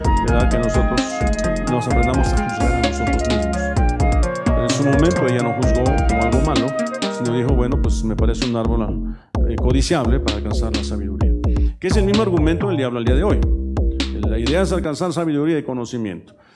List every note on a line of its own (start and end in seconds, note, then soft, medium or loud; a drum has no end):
0.04 0.27 F1 loud
0.04 1.21 F2 loud
0.04 1.89 F3 medium
0.04 1.89 D#4 medium
0.04 1.89 G#4 medium
0.04 0.23 A#5 loud
0.04 kick loud
0.04 closed hi-hat medium
0.17 closed hi-hat medium
0.27 0.72 F1 loud
0.27 1.44 D#3 medium
0.27 0.49 F5 medium
0.27 0.47 G#5 medium
0.27 kick loud
0.27 closed hi-hat medium
0.40 kick loud
0.40 closed hi-hat medium
0.51 1.43 F3 medium
0.51 1.86 D#5 medium
0.51 0.70 D#5 medium
0.51 closed hi-hat medium
0.63 closed hi-hat medium
0.74 0.97 F1 loud
0.74 1.19 G#3 loud
0.74 1.08 G5 medium
0.74 kick loud
0.74 closed hi-hat medium
0.97 1.90 C4 loud
0.97 snare loud
0.97 closed hi-hat medium
1.10 1.29 F5 medium
1.10 closed hi-hat medium
1.20 1.43 F1 loud
1.20 1.90 G#3 medium
1.20 kick medium
1.20 closed hi-hat soft
1.27 closed hi-hat medium
1.33 1.65 D#5 medium
1.33 closed hi-hat medium
1.39 closed hi-hat medium
1.44 1.66 F1 loud
1.44 1.90 F3 medium
1.44 closed hi-hat medium
1.56 closed hi-hat medium
1.67 1.91 D#3 medium
1.67 1.86 G#5 medium
1.67 closed hi-hat medium
1.90 2.13 C#2 loud
1.90 3.07 C#3 loud
1.90 3.75 C#3 medium
1.90 3.75 G#3 medium
1.90 3.75 F4 medium
1.90 2.09 F5 loud
1.90 kick loud
1.90 closed hi-hat medium
2.03 closed hi-hat medium
2.13 2.36 C#2 loud
2.13 3.30 F3 medium
2.13 2.36 G5 medium
2.13 2.32 G#5 medium
2.13 kick loud
2.13 closed hi-hat medium
2.26 kick loud
2.26 closed hi-hat medium
2.37 3.29 G#3 medium
2.37 3.73 F5 medium
2.37 2.56 G5 medium
2.37 closed hi-hat medium
2.49 closed hi-hat medium
2.60 3.05 C#2 loud
2.60 3.06 C#4 medium
2.60 2.94 F5 medium
2.60 kick loud
2.60 open hi-hat medium
2.83 3.77 C#5 loud
2.83 snare loud
2.83 closed hi-hat medium
2.96 3.15 F5 medium
2.96 closed hi-hat medium
3.07 3.74 C#2 loud
3.07 3.77 C#4 medium
3.07 kick medium
3.07 closed hi-hat soft
3.13 closed hi-hat medium
3.19 3.51 D#5 medium
3.19 closed hi-hat medium
3.25 closed hi-hat medium
3.30 3.77 G#3 medium
3.30 snare loud
3.30 closed hi-hat medium
3.42 closed hi-hat medium
3.53 3.77 F3 medium
3.53 3.72 C#5 medium
3.53 closed hi-hat medium
3.76 3.99 A#1 loud
3.76 4.93 A#2 loud
3.76 5.61 A#2 medium
3.76 5.61 A#3 medium
3.76 3.95 G5 loud
3.76 kick loud
3.76 closed hi-hat medium
3.89 closed hi-hat medium
4.00 4.22 A#1 loud
4.00 5.16 C#3 medium
4.00 4.22 D#5 medium
4.00 4.18 F5 medium
4.00 kick loud
4.00 closed hi-hat medium
4.12 kick loud
4.12 closed hi-hat medium
4.22 5.15 F3 medium
4.22 4.42 C5 medium
4.22 5.58 C#5 medium
4.22 closed hi-hat medium
4.35 closed hi-hat medium
4.46 4.91 A#2 loud
4.46 4.92 A#3 medium
4.46 4.80 D#5 medium
4.46 kick loud
4.46 closed hi-hat medium
4.70 5.61 C3 loud
4.70 snare loud
4.70 closed hi-hat medium
4.82 5.01 C#5 medium
4.82 closed hi-hat medium
4.93 5.15 F2 loud
4.93 5.63 A#3 medium
4.93 kick medium
4.93 closed hi-hat soft
4.99 closed hi-hat medium
5.05 5.37 C5 medium
5.05 closed hi-hat medium
5.11 closed hi-hat medium
5.16 5.38 A#2 loud
5.16 5.62 F3 medium
5.16 closed hi-hat medium
5.28 closed hi-hat medium
5.39 5.63 C#3 medium
5.39 5.58 F5 medium
5.39 closed hi-hat medium
5.62 5.85 C2 loud
5.62 6.79 C3 loud
5.62 7.47 C3 medium
5.62 7.47 A#3 medium
5.62 7.47 D#4 medium
5.62 5.81 D#5 loud
5.62 kick loud
5.62 closed hi-hat medium
5.75 closed hi-hat medium
5.86 6.31 C2 loud
5.86 7.02 D#3 medium
5.86 6.08 F5 medium
5.86 6.04 G5 medium
5.86 kick loud
5.86 closed hi-hat medium
5.98 kick loud
5.98 closed hi-hat medium
6.09 7.01 G3 medium
6.09 7.21 D#5 medium
6.09 6.28 F5 medium
6.09 closed hi-hat medium
6.22 closed hi-hat medium
6.32 6.55 C2 loud
6.32 6.78 A#3 medium
6.32 6.51 D#5 medium
6.32 kick loud
6.32 closed hi-hat soft
6.32 open hi-hat medium
6.45 closed hi-hat medium
6.56 7.49 C4 medium
6.56 6.89 D#5 medium
6.56 snare loud
6.56 closed hi-hat medium
6.68 closed hi-hat medium
6.79 7.49 A#3 medium
6.79 closed hi-hat medium
6.87 closed hi-hat medium
6.91 7.00 C5 medium
6.91 closed hi-hat soft
7.02 7.49 G3 loud
7.02 7.46 A#4 medium
7.02 snare loud
7.02 closed hi-hat medium
7.14 closed hi-hat medium
7.25 7.49 D#3 medium
7.25 7.48 A#4 medium
7.25 closed hi-hat medium
7.49 7.71 F1 loud
7.49 kick loud
7.72 8.17 F1 loud
7.72 kick medium
7.84 kick loud
8.19 8.41 F1 loud
8.19 kick loud
8.42 snare loud
8.65 8.87 F1 loud
8.65 kick medium
8.88 9.11 F1 loud
9.35 9.57 C#2 loud
9.35 kick loud
9.58 9.80 C#2 loud
9.58 kick medium
9.70 kick loud
10.05 10.49 C#2 loud
10.05 kick loud
10.28 snare loud
10.51 11.18 C#2 loud
10.51 kick medium
10.74 snare loud
11.21 11.43 A#1 loud
11.21 kick loud
11.44 11.66 A#1 loud
11.44 kick loud
11.56 kick loud
11.91 12.35 A#2 loud
11.91 kick loud
12.14 snare loud
12.37 12.59 F2 loud
12.37 kick medium
12.60 12.83 A#2 loud
13.07 13.29 C2 loud
13.07 kick loud
13.30 13.75 C2 loud
13.30 kick loud
13.43 kick loud
13.77 14.21 C2 loud
13.77 kick loud
14.00 snare loud
14.23 14.84 C2 loud
14.23 kick medium
14.46 snare loud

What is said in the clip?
¿verdad? Que nosotros nos aprendamos a juzgar a nosotros mismos. Pero en su momento ella no juzgó como algo malo, sino dijo, bueno, pues me parece un árbol eh, codiciable para alcanzar la sabiduría que es el mismo argumento del diablo al día de hoy. La idea es alcanzar sabiduría y conocimiento,